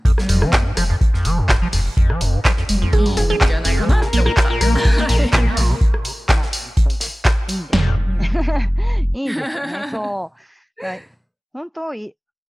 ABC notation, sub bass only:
X:1
M:4/4
L:1/8
Q:"Swing 16ths" 1/4=125
K:Fm
V:1 name="Sub bass" clef=bass
z F,,, z F,,, z F,,, F,,, F,,, | z F,,, z F,,, z F,,, F,,, F,,, | z B,,, z B,,, z B,,, B,,, B,,, | z8 |
F,,,6 z2 | z8 |]